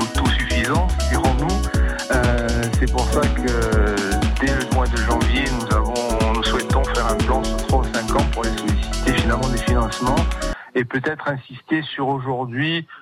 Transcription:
Already playing: ambient pad B3 E4 D#5, string machine F#5 F#6
0.01 snare, open hi-hat, shaker
0.15 analog synth bass C#2, synth stab C#4 E4 G#4 B4 F#5, closed hi-hat, cabasa
0.25 kick, snare, closed hi-hat, cabasa, shaker
0.40 finger snap, cabasa
0.50 analog synth bass C#2, synth stab C#4 E4 G#4 B4 D#5, open hi-hat, shaker
0.64 finger snap, closed hi-hat, cabasa
0.75 kick, snare, closed hi-hat, cabasa, shaker
0.89 analog synth bass C#2, snare, closed hi-hat, cabasa
0.98 tine electric piano E5, open hi-hat, shaker
1.13 synth stab C#4 E4 G#4 B4 F#5, tine electric piano B4, closed hi-hat, cabasa
1.24 analog synth bass G#1, kick, snare, closed hi-hat, cabasa, shaker
1.39 synth stab C#4 E4 G#4 B4 F#5, closed hi-hat, cabasa
1.48 analog synth bass B1, tine electric piano C#5, open hi-hat, shaker
1.63 closed hi-hat, cabasa
1.74 analog synth bass B1, ambient pad A3 D#4 C#5, synth stab B3 D#4 F#4 A4 C#5, kick, closed hi-hat, cabasa, shaker
1.89 cabasa
1.99 open hi-hat, shaker
2.12 analog synth bass B1, synth stab B3 D#4 F#4 A4 F#5, tine electric piano B4, snare, closed hi-hat, cabasa
2.23 kick, snare, closed hi-hat, cabasa, shaker
2.38 finger snap, cabasa
2.47 analog synth bass B1, synth stab B3 D#4 F#4 A4 C#5, tine electric piano A4, open hi-hat, shaker
2.63 finger snap, closed hi-hat, cabasa
2.73 kick, closed hi-hat, cabasa, shaker
2.87 analog synth bass B1, closed hi-hat, cabasa
2.98 finger snap, open hi-hat, shaker
3.11 synth stab B3 D#4 F#4 A4 F#5, tine electric piano C#5, closed hi-hat, cabasa
3.22 analog synth bass F#1, kick, snare, closed hi-hat, cabasa, shaker
3.37 synth stab B3 D#4 F#4 A4 F#5, cabasa
3.46 analog synth bass A1, tine electric piano B4, open hi-hat, shaker
3.62 snare, closed hi-hat, cabasa
3.72 analog synth bass B1, synth stab B3 D#4 F#4 A4 C#5, kick, closed hi-hat, cabasa, shaker
3.87 snare, cabasa
3.97 snare, open hi-hat, shaker
4.11 analog synth bass B1, synth stab B3 D#4 F#4 A4 F#5, closed hi-hat, cabasa
4.22 kick, snare, closed hi-hat, cabasa, shaker
4.36 finger snap, cabasa
4.47 analog synth bass B1, synth stab B3 D#4 F#4 A4 C#5, open hi-hat, shaker
4.60 finger snap, closed hi-hat, cabasa
4.71 kick, snare, closed hi-hat, cabasa, shaker
4.85 analog synth bass B1, snare, closed hi-hat, cabasa
4.95 tine electric piano C#5, open hi-hat, shaker
5.09 synth stab B3 D#4 F#4 A4 F#5, tine electric piano D#5, closed hi-hat, cabasa
5.21 analog synth bass B1, kick, snare, closed hi-hat, cabasa, shaker
5.35 synth stab B3 D#4 F#4 A4 F#5, closed hi-hat, cabasa
5.45 analog synth bass F#1, tine electric piano B4, open hi-hat, shaker
5.60 closed hi-hat, cabasa
5.71 analog synth bass F#1, synth stab A3 E4 F#4 G#4 C#5, ambient pad A3 E4 F#4, string machine F#5 F#6, kick, closed hi-hat, cabasa, shaker
5.85 cabasa
5.96 open hi-hat, shaker
6.08 analog synth bass F#1, synth stab A3 E4 F#4 G#4 E5, tine electric piano A4, snare, closed hi-hat, cabasa
6.20 kick, snare, closed hi-hat, cabasa, shaker
6.34 finger snap, cabasa
6.45 analog synth bass F#1, synth stab A3 E4 F#4 G#4 C#5, open hi-hat, shaker
6.58 tine electric piano B4, finger snap, closed hi-hat, cabasa
6.68 tine electric piano B4, kick, closed hi-hat, cabasa, shaker
6.84 analog synth bass F#1, closed hi-hat, cabasa
6.93 tine electric piano A4, finger snap, open hi-hat, shaker
7.09 synth stab A3 E4 F#4 G#4 E5, closed hi-hat, cabasa
7.20 analog synth bass C#2, kick, snare, closed hi-hat, cabasa, shaker
7.33 synth stab A3 E4 F#4 G#4 E5, cabasa
7.43 analog synth bass E1, tine electric piano C#5, open hi-hat, shaker
7.59 snare, closed hi-hat, cabasa
7.69 analog synth bass F#1, synth stab A3 E4 F#4 G#4 C#5, kick, closed hi-hat, cabasa, shaker
7.83 snare, cabasa
7.94 snare, open hi-hat, shaker
8.08 analog synth bass F#1, synth stab A3 E4 F#4 G#4 E5, closed hi-hat, cabasa
8.19 kick, snare, closed hi-hat, cabasa, shaker
8.33 finger snap, cabasa
8.44 analog synth bass F#1, synth stab A3 E4 F#4 G#4 C#5, open hi-hat, shaker
8.58 finger snap, closed hi-hat, cabasa
8.68 kick, snare, closed hi-hat, cabasa, shaker
8.83 analog synth bass F#1, snare, closed hi-hat, cabasa
8.92 tine electric piano E5, open hi-hat, shaker
9.06 synth stab A3 E4 F#4 G#4 E5, tine electric piano B4, closed hi-hat, cabasa
9.18 analog synth bass C#2, kick, snare, closed hi-hat, cabasa, shaker
9.32 synth stab A3 E4 F#4 G#4 E5, closed hi-hat, cabasa
9.41 analog synth bass E1, tine electric piano C#5, open hi-hat, shaker
9.57 closed hi-hat, cabasa
9.66 analog synth bass D#1, ambient pad F#3 D#4 C#5, synth stab A#3 C#4 D#4 F#4 C#5, tine electric piano C#5, kick, closed hi-hat, cabasa, shaker
9.81 cabasa
9.91 tine electric piano C#5, open hi-hat, shaker
10.06 analog synth bass D#1, synth stab A#3 C#4 D#4 F#4 F#5, snare, closed hi-hat, cabasa
10.17 kick, snare, closed hi-hat, cabasa, shaker
10.31 finger snap, cabasa
10.40 analog synth bass D#1, synth stab A#3 C#4 D#4 F#4 C#5, tine electric piano D#5, open hi-hat, shaker

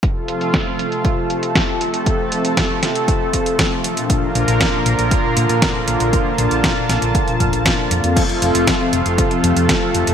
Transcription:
0.03 analog synth pad C3 F3 A3 F4 A4, kick, closed hi-hat
0.28 analog polysynth F3 C4 F4, closed hi-hat
0.41 closed hi-hat
0.54 kick, snare, closed hi-hat
0.66 analog polysynth F3 C4 F4 A4 F5
0.79 closed hi-hat
0.92 closed hi-hat
1.05 kick, closed hi-hat
1.17 analog polysynth F3 C4 F4 F5
1.30 closed hi-hat
1.43 closed hi-hat
1.55 kick, snare, closed hi-hat
1.81 closed hi-hat
1.94 analog polysynth F3 C4 F4 A4 F5, closed hi-hat
2.06 kick, closed hi-hat
2.32 analog polysynth F3 C4 F4 A4 F5, closed hi-hat
2.45 closed hi-hat
2.57 kick, snare, closed hi-hat
2.70 analog polysynth F3 C4 F4 A4 F5
2.83 snare, closed hi-hat
2.95 closed hi-hat
3.08 kick, closed hi-hat
3.21 analog polysynth F3 C4 F4 A4 F5
3.33 kick, closed hi-hat
3.46 closed hi-hat
3.59 analog polysynth F3, kick, snare, closed hi-hat
3.84 closed hi-hat
3.97 analog polysynth A#2 D4 F4 F5, closed hi-hat
4.10 analog synth pad D3 A#3 F4 A#4, kick, closed hi-hat
4.35 fingered electric bass A#1, analog polysynth A#2 D4 F4 A#4 F5, closed hi-hat
4.48 fingered electric bass A#1, closed hi-hat
4.61 kick, snare, closed hi-hat
4.73 analog polysynth A#2 D4 F4 A#4 F5
4.86 fingered electric bass A#1, closed hi-hat
4.99 fingered electric bass A#1, closed hi-hat
5.11 kick, closed hi-hat
5.24 analog polysynth A#2 D4 F4 A#4 F5
5.37 fingered electric bass A#2, closed hi-hat
5.49 fingered electric bass A#2, closed hi-hat
5.62 kick, snare, closed hi-hat
5.88 fingered electric bass A#1, closed hi-hat
6.00 fingered electric bass A#1, analog polysynth A#2 D4 F4 A#4, closed hi-hat
6.13 analog synth pad A5, kick, closed hi-hat
6.38 fingered electric bass A#1, analog polysynth A#2 D4 F4 A#4 F5, closed hi-hat
6.51 fingered electric bass A#1, closed hi-hat
6.64 kick, snare, closed hi-hat
6.77 analog polysynth A#2 D4 F4 A#4 F5
6.89 fingered electric bass A#1, snare, closed hi-hat
7.02 fingered electric bass A#1, closed hi-hat
7.15 kick, closed hi-hat
7.27 analog polysynth A#2 D4 F4 A#4 F5, closed hi-hat
7.40 fingered electric bass F1, kick, closed hi-hat
7.53 fingered electric bass A#1, closed hi-hat
7.66 analog polysynth A#2 F4 F5, kick, snare, closed hi-hat
7.91 fingered electric bass F2, closed hi-hat
8.04 fingered electric bass F2, analog polysynth F3 C4 F4 A4 F5, closed hi-hat
8.16 analog synth pad C3 F3 A3 F4 A4, kick, closed hi-hat, crash
8.29 closed hi-hat
8.42 fingered electric bass F1, analog polysynth F3 C4 F4 A4 F5, closed hi-hat
8.55 fingered electric bass F1, closed hi-hat
8.67 kick, snare, closed hi-hat
8.80 analog polysynth F3 C4 F4 A4 F5
8.93 fingered electric bass F1, closed hi-hat
9.06 fingered electric bass F1, closed hi-hat
9.18 kick, closed hi-hat
9.31 analog polysynth F3 C4 F4 A4 F5, closed hi-hat
9.44 fingered electric bass F2, closed hi-hat
9.56 fingered electric bass F2, closed hi-hat
9.69 analog polysynth F3 F4 F5, kick, snare, closed hi-hat
9.95 fingered electric bass F1, closed hi-hat
10.07 fingered electric bass F1, analog polysynth F3 C4 F4 A4 F5, closed hi-hat

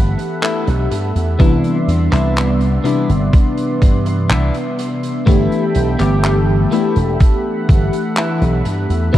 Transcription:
Already playing: slap bass G1, fm electric piano E3 A3 B3 D4 G4, analog synth pad A4 E5 F#5 B5
0.18 muted clean electric guitar stroke, closed hi-hat
0.42 clean electric guitar A3 B3 E4, clap, closed hi-hat
0.67 slap bass B1, closed hi-hat
0.91 slap bass G2, muted clean electric guitar stroke, closed hi-hat
1.16 slap bass E2, closed hi-hat
1.38 slap bass C2, fm electric piano C3 E3 G3 B3 D4, clean electric guitar B3 D4 E4, analog synth pad B3 D5 C6, kick, closed hi-hat
1.64 closed hi-hat
1.88 slap bass E2, closed hi-hat
2.12 slap bass C2, clean electric guitar B3 D4 E4, clap, closed hi-hat
2.36 clap, closed hi-hat
2.60 closed hi-hat
2.84 fm electric piano C3 E3 G3 B3 D4, clean electric guitar B3 D4 E4, closed hi-hat
3.09 slap bass G1, closed hi-hat
3.33 muted clean electric guitar stroke, kick, closed hi-hat
3.57 closed hi-hat
3.82 slap bass G2, kick, closed hi-hat
4.05 muted clean electric guitar stroke, closed hi-hat
4.30 slap bass C2, clean electric guitar B3 D4 E4, clap, closed hi-hat
4.54 closed hi-hat
4.78 muted clean electric guitar stroke, closed hi-hat
5.03 closed hi-hat
5.26 slap bass G1, fm electric piano E3 A3 B3 D4 G4, clean electric guitar A3 B3 E4, analog synth pad A4 E5 G5 B5, kick, closed hi-hat
5.52 closed hi-hat
5.75 slap bass B1, closed hi-hat
5.99 slap bass G1, clean electric guitar A3 B3 G4, clap, closed hi-hat
6.24 clap, closed hi-hat
6.71 fm electric piano E3 A3 B3 D4 G4, clean electric guitar A3 B3 E4, closed hi-hat
6.96 slap bass E1, closed hi-hat
7.20 analog synth pad F#5, muted clean electric guitar stroke, kick, closed hi-hat
7.69 slap bass G1, kick, closed hi-hat
7.92 muted clean electric guitar stroke, closed hi-hat
8.17 clean electric guitar A3 B3 E4, clap, closed hi-hat
8.41 slap bass B1, closed hi-hat
8.65 slap bass G2, muted clean electric guitar stroke, closed hi-hat
8.90 slap bass E2, closed hi-hat
9.13 fm electric piano C3 E3, clean electric guitar B3 D4, kick, closed hi-hat

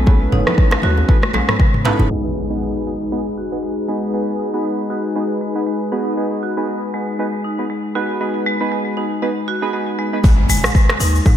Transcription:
Already playing: 808-style bass B1, analog synth pad B3 C#4
0.07 marimba G#3, synth keys B3 C#4 E4 A4 B4, kick, high conga, djembe tone, djembe bass
0.32 808-style bass F#1, marimba D#4, mid tom, muted conga, djembe tone, low conga
0.47 synth keys B3 C#4 E4 A4 B4, cross-stick, high conga, low conga
0.58 marimba G#3, kick
0.71 cross-stick, djembe slap, muted conga, djembe tone
0.82 808-style bass D#2, synth keys B3 C#4 E4 A4 B4, marimba F#4, high conga, low conga
0.97 djembe tone
1.09 marimba G#3, synth keys B3 C#4 E4 A4 B4, kick, muted conga
1.23 cross-stick, high conga
1.33 marimba G#3, high tom, djembe slap, high conga, djembe tone, djembe bass
1.48 synth keys B3 C#4 E4 A4 B4, cross-stick, mid tom, high tom, muted conga
1.59 marimba G#3, kick, mid tom, djembe tone
1.74 mid tom
1.85 synth keys B3 C#4 E4 A4 B4, marimba D#4, mid tom, muted conga, djembe slap, high conga
1.99 808-style bass F#1, mid tom, djembe tone
2.10 marimba G#3, analog synth pad G#3 D#4 G#4 B4, synth keys B3 D#4 F#4 G#4 B4, impact
2.36 marimba G#3
2.50 synth keys B3 D#4 F#4 G#4 B4
2.61 marimba G#3
2.86 synth keys B3 D#4 F#4 G#4 B4, marimba D#4
3.12 marimba G#3, synth keys B3 D#4 F#4 G#4 B4
3.38 marimba F#4
3.52 synth keys B3 D#4 F#4 G#4 B4
3.63 marimba G#3
3.88 marimba G#3, synth keys B3 D#4 F#4 G#4 B4
4.14 marimba G#3, synth keys B3 D#4 F#4 G#4 B4
4.39 marimba D#4
4.54 synth keys B3 D#4 F#4 G#4 B4
4.65 marimba G#3
4.90 synth keys B3 D#4 F#4 G#4 B4, marimba F#4
5.16 marimba G#3, synth keys B3 D#4 F#4 G#4 B4
5.41 marimba G#3
5.55 synth keys B3 D#4 F#4 G#4 B4
5.66 marimba G#3
5.92 synth keys B3 D#4 F#4 G#4 B4, marimba D#4
6.17 marimba G#3, synth keys B3 D#4 F#4 G#4 B4
6.43 marimba F#4
6.57 synth keys B3 D#4 F#4 G#4 B4
6.68 marimba G#3
6.94 marimba G#3, synth keys B3 D#4 F#4 G#4 B4
7.19 marimba G#3, synth keys B3 D#4 F#4 G#4 B4
7.44 marimba D#4
7.59 synth keys B3 D#4 F#4 G#4 B4
7.70 marimba G#3
7.95 synth keys B3 D#4 F#4 G#4 B4, marimba F#4
8.21 marimba G#3, synth keys B3 D#4 F#4 G#4 B4
8.46 marimba G#3
8.61 synth keys B3 D#4 F#4 G#4 B4
8.72 marimba G#3
8.97 synth keys B3 D#4 F#4 G#4 B4, marimba D#4
9.22 marimba G#3, synth keys B3 D#4 F#4 G#4 B4
9.48 marimba F#4
9.62 synth keys B3 D#4 F#4 G#4 B4
9.73 marimba G#3, synth keys B3 D#4 F#4 G#4 B4
9.99 marimba G#3
10.13 synth keys B3 D#4 F#4 G#4 B4
10.24 808-style bass G#1, marimba G#3, kick, impact, djembe tone, shaker
10.49 808-style bass F#1, marimba G#3, open hi-hat, shaker
10.64 cross-stick, djembe tone, shaker
10.75 marimba G#3, kick, shaker
10.89 cross-stick, djembe slap, djembe tone
11.00 808-style bass D#2, marimba D#4, open hi-hat, shaker
11.15 shaker
11.25 808-style bass G#2, marimba G#3, kick, djembe tone, shaker

